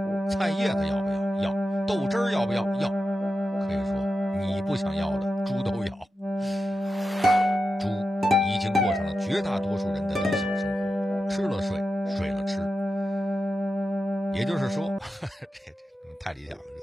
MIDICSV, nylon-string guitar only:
0, 0, Header, 1, 2, 480
1, 0, Start_track
1, 0, Tempo, 500000
1, 14386, End_track
2, 0, Start_track
2, 0, Title_t, "Nylon-string guitar"
2, 0, Program_c, 0, 24
2, 6949, Note_on_c, 0, 78, 65
2, 7895, Note_off_c, 0, 78, 0
2, 7899, Note_on_c, 0, 81, 46
2, 7972, Note_off_c, 0, 81, 0
2, 7975, Note_on_c, 0, 79, 63
2, 8396, Note_off_c, 0, 79, 0
2, 8400, Note_on_c, 0, 75, 57
2, 9742, Note_off_c, 0, 75, 0
2, 9746, Note_on_c, 0, 74, 56
2, 9821, Note_off_c, 0, 74, 0
2, 9837, Note_on_c, 0, 75, 47
2, 9908, Note_off_c, 0, 75, 0
2, 9912, Note_on_c, 0, 74, 53
2, 14085, Note_off_c, 0, 74, 0
2, 14386, End_track
0, 0, End_of_file